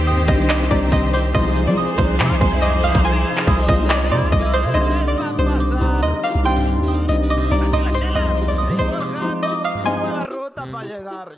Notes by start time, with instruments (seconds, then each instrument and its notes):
Already playing: 808-style bass D#2, felt piano D#3 G3 C4 D4, string section D#3 C4 G4 C5, synth pluck G5
0.07 synth bell D#6, closed hi-hat
0.27 808-style bass C2, felt piano D#3 G3 C4 D4, synth pluck D#5, kick, closed hi-hat
0.38 felt piano D#3 G3 C4 D4
0.49 synth pluck D#5, synth bell D6, clap, closed hi-hat
0.69 808-style bass C2, felt piano D#3 G3 C4 D4, synth pluck D5, synth bell A#5, kick, closed hi-hat
0.78 closed hi-hat
0.85 closed hi-hat
0.92 808-style bass C2, synth pluck D#5, synth bell C6, kick, closed hi-hat
1.13 synth pluck C5, synth bell D6, open hi-hat
1.33 808-style bass C2, felt piano F3 G#3 C4 D#4, string section F3 D#4 G#4 C5, synth pluck D#5, synth bell C6, kick, closed hi-hat
1.56 closed hi-hat
1.66 felt piano F3 G#3 C4 F4, 808-style bass G3, synth pluck D5
1.77 synth bell D#6, closed hi-hat
1.89 closed hi-hat
1.97 808-style bass C2, felt piano F3 G#3 C4 D#4, synth pluck C5, kick, closed hi-hat
2.20 808-style bass C3, synth bell D6, clap, closed hi-hat
2.31 808-style bass C2
2.39 808-style bass C2, felt piano F3 G#3 C4 D#4, synth bell C6, kick, closed hi-hat
2.62 synth pluck D#5, synth bell D6, closed hi-hat
2.84 synth pluck F5, synth bell D#6, closed hi-hat
2.95 808-style bass C2, kick
3.05 synth pluck G#5, synth bell C6, closed hi-hat
3.26 closed hi-hat
3.33 closed hi-hat
3.37 clap, closed hi-hat
3.47 808-style bass C2, synth bell D#6, kick, closed hi-hat
3.53 closed hi-hat
3.59 closed hi-hat
3.64 felt piano F3, closed hi-hat
3.68 808-style bass C2, felt piano G#3 C4 F4, synth pluck D#5, kick, closed hi-hat
3.79 felt piano F3 G#3 C4 D#4
3.90 synth pluck D#5, synth bell D6, clap, closed hi-hat
4.10 808-style bass C3, felt piano F3 G#3 C4 D#4, synth pluck D5, synth bell C6, closed hi-hat
4.18 closed hi-hat
4.23 808-style bass C2, closed hi-hat
4.32 808-style bass C2, synth pluck D#5, synth bell D6, kick, closed hi-hat
4.54 synth pluck C5, synth bell D#6, open hi-hat
4.65 808-style bass C3
4.74 808-style bass C2, felt piano D3 D#3 G3 C4, synth pluck D#5, synth bell C6, closed hi-hat
4.97 closed hi-hat
5.08 synth pluck D5
5.18 synth bell D#6, closed hi-hat
5.29 closed hi-hat
5.37 808-style bass C2, felt piano D#3 G3 C4 D4, synth pluck C5, closed hi-hat
5.60 synth bell D6, closed hi-hat
5.80 808-style bass C2, felt piano D#3 G3 C4 D4, synth bell A#5, closed hi-hat
6.03 808-style bass D#2, synth pluck D#5, synth bell C6, closed hi-hat
6.23 synth pluck F5, synth bell D6, closed hi-hat
6.35 808-style bass C2
6.43 felt piano D#3 G3 C4 D4, synth pluck G5, synth bell C6, closed hi-hat
6.67 closed hi-hat
6.76 808-style bass D#2, felt piano D#3 G3 C4 D4
6.88 synth bell D#6, closed hi-hat
7.08 808-style bass C2, felt piano D#3 G3 C4 D4, synth pluck D#5, closed hi-hat
7.30 synth pluck D#5, synth bell D6, closed hi-hat
7.50 808-style bass C2, felt piano D#3 G3 C4 D4, synth pluck D5, synth bell A#5, closed hi-hat
7.59 closed hi-hat
7.66 closed hi-hat
7.73 808-style bass C2, synth pluck D#5, synth bell C6, closed hi-hat
7.94 synth pluck C5, synth bell D6, closed hi-hat
8.14 808-style bass C2, felt piano F3 G#3 C4 D#4, synth pluck D#5, synth bell C6, closed hi-hat
8.37 closed hi-hat
8.48 synth pluck D5
8.58 synth bell D#6, closed hi-hat
8.69 808-style bass G3, closed hi-hat
8.77 808-style bass C2, felt piano F3 G#3 C4 D#4, synth pluck C5, closed hi-hat
9.01 synth bell D6, closed hi-hat
9.20 felt piano F3 G#3 C4 D#4, synth bell C6, closed hi-hat
9.43 synth pluck D#5, synth bell D6, closed hi-hat
9.64 synth pluck F5, synth bell D#6, closed hi-hat
9.84 felt piano F3 G#3 C4 D#4, synth pluck G#5, synth bell C6, closed hi-hat
10.07 closed hi-hat
10.14 felt piano F3 G#3, closed hi-hat
10.19 felt piano C4 D#4, closed hi-hat